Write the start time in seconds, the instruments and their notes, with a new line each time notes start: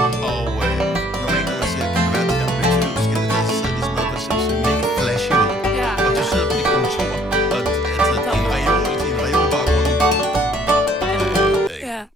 Already playing: upright bass B1, steel-string acoustic guitar A2 D3 A3 D4 F#4 A4
0.13 steel-string acoustic guitar D5
0.28 upright bass C2, steel-string acoustic guitar C3, five-string banjo C4
0.46 five-string banjo E4
0.61 steel-string acoustic guitar E3 G3 C4 E4, five-string banjo E3, mandolin C4 E4 C5 G5
0.80 five-string banjo G3
0.95 upright bass G1, steel-string acoustic guitar G2, five-string banjo G4
1.14 five-string banjo C4, steel-string acoustic guitar D5
1.28 steel-string acoustic guitar E3 G3 C4 E4 C5, mandolin C4 E4 C5 G5, five-string banjo E4
1.47 five-string banjo G3, steel-string acoustic guitar C4 E4 B4
1.62 steel-string acoustic guitar F2 C5, upright bass F2, five-string banjo A3
1.81 five-string banjo F4, steel-string acoustic guitar B4
1.95 steel-string acoustic guitar F3 A3 C4 F4 A4, mandolin C4 F4 C5 A5, five-string banjo C4
2.14 five-string banjo G4, steel-string acoustic guitar G4
2.29 upright bass C2, steel-string acoustic guitar C3 A4, five-string banjo F4
2.47 five-string banjo A3, steel-string acoustic guitar B4
2.62 steel-string acoustic guitar F3 A3 C4 F4 D5, mandolin C4 F4 C5 A5, five-string banjo G4
2.80 five-string banjo A3, steel-string acoustic guitar C4 F4 C5
2.96 upright bass A1, steel-string acoustic guitar A2 C#5, five-string banjo C#4
3.15 five-string banjo E4, steel-string acoustic guitar B4
3.28 steel-string acoustic guitar E3 A3 C#4 E4 A4, five-string banjo E3, mandolin A3 E4 C#5 A5
3.48 five-string banjo A3, steel-string acoustic guitar C#4 E4 A4
3.63 upright bass E1, steel-string acoustic guitar B2, five-string banjo G4
3.82 five-string banjo C#4
3.96 steel-string acoustic guitar C#3, mandolin A3 E4 C#5 A5, five-string banjo E4
4.16 five-string banjo A3
4.30 upright bass D2, steel-string acoustic guitar D3 F#4, five-string banjo A3
4.49 steel-string acoustic guitar G4
4.63 steel-string acoustic guitar D3 A3 D4 F#4 A4, mandolin A3 F#4 D5 A5, five-string banjo D4
4.83 five-string banjo D4, steel-string acoustic guitar D4 F#4 A#4
4.97 upright bass G1, steel-string acoustic guitar G2 B4, five-string banjo D3
5.16 five-string banjo B3
5.30 steel-string acoustic guitar D3 G3 B3 G4, mandolin B3 G4 D5 G5, five-string banjo D4
5.49 five-string banjo G3, steel-string acoustic guitar B3 G4
5.64 upright bass G1, steel-string acoustic guitar G2, five-string banjo G3, resonator guitar played with a steel bar G4
5.83 five-string banjo D4, steel-string acoustic guitar F#4
5.97 steel-string acoustic guitar D3 G3 B3 G4, five-string banjo G3, mandolin B3 G4 D5 G5
6.16 steel-string acoustic guitar B3 G4 A#4, five-string banjo D4
6.32 upright bass D2, steel-string acoustic guitar D3 B4, five-string banjo G3
6.50 five-string banjo B3, steel-string acoustic guitar A4
6.64 steel-string acoustic guitar D3 G3 B3 F#4 G4, mandolin B3 G4 D5 G5, five-string banjo G4
6.83 five-string banjo B3, steel-string acoustic guitar B3 G4 A4
6.98 upright bass G1, steel-string acoustic guitar G2 B4, five-string banjo G3
7.17 steel-string acoustic guitar D4
7.31 steel-string acoustic guitar D3 G3 B3 G4, mandolin B3 G4 D5 G5, five-string banjo G4
7.51 five-string banjo G3, steel-string acoustic guitar B3 G4 B4
7.65 upright bass D2, steel-string acoustic guitar D3 B4, five-string banjo D4
7.85 five-string banjo G4
7.99 steel-string acoustic guitar D3 G3 B3 G4, five-string banjo G3, mandolin B3 G4 D5 G5
8.17 five-string banjo D4
8.32 upright bass G1, steel-string acoustic guitar G2, five-string banjo D3, resonator guitar played with a steel bar E4
8.51 five-string banjo B3
8.66 steel-string acoustic guitar D3 G3 B3 G4, five-string banjo G3, mandolin B3 G4 D5 G5
8.85 five-string banjo B3, steel-string acoustic guitar C5
8.99 upright bass D2, steel-string acoustic guitar D3 B4, five-string banjo D4
9.19 five-string banjo G3, steel-string acoustic guitar D4
9.32 steel-string acoustic guitar D3 G3 B3 G4, mandolin B3 G4 D5 G5, five-string banjo B3
9.51 five-string banjo D4, steel-string acoustic guitar B4
9.66 upright bass D2, steel-string acoustic guitar D3 A4, five-string banjo D3, resonator guitar played with a steel bar F#4
9.85 five-string banjo D4, steel-string acoustic guitar D5
10.00 steel-string acoustic guitar D3 A3 D4 F#4 F#5, mandolin A3 F#4 D5 A5, five-string banjo A3
10.11 steel-string acoustic guitar A5
10.18 five-string banjo D4, steel-string acoustic guitar D4 F#4
10.23 steel-string acoustic guitar G5
10.33 upright bass A1, steel-string acoustic guitar B2 F#5, five-string banjo D4
10.53 five-string banjo A3, steel-string acoustic guitar E5
10.67 steel-string acoustic guitar A2 D5, mandolin A3 F#4 D5 A5, five-string banjo D4
10.87 five-string banjo D4, steel-string acoustic guitar C5
11.01 upright bass G1, steel-string acoustic guitar G2, five-string banjo G3, resonator guitar played with a steel bar G4
11.20 five-string banjo D4, steel-string acoustic guitar F#4
11.34 steel-string acoustic guitar D3 G3 B3 G4, five-string banjo G3, mandolin B3 G4 D5 G5
11.54 five-string banjo D4, steel-string acoustic guitar A#4